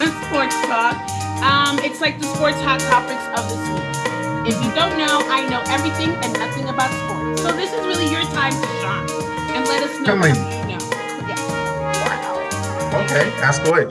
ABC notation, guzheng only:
X:1
M:4/4
L:1/16
Q:"Swing 16ths" 1/4=105
K:none
V:1 name="Guzheng"
_e _B, _E _B E z G z e B,4 z2 _D | _E3 G2 _B, G E2 B, _B z E z2 E | _e _B, _E _B E z G z e B, z4 z E | _E3 G _B, B, G E2 B, _B z E z2 E |
_e z _E _B E z G z e _B,4 z2 _D | _E3 G _B, B, G E2 B, _B z E z2 E |]